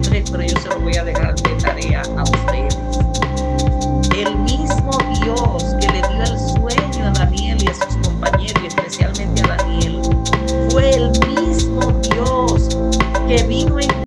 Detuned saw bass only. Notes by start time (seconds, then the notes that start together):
Already playing: C2
0.78 A1
1.00 A1
1.23 D2
1.37 E1
1.45 A1
1.89 A1
2.56 A1
3.15 A1
3.22 C2
4.34 A1
4.56 A1
5.45 A1
6.12 A1
6.70 A1
6.78 C2
7.89 A1
8.12 A1
9.01 A1
9.67 A1
10.26 A1
10.34 C2
11.45 A1
11.67 A1
12.56 A1
13.23 A1
13.82 A1
13.89 C2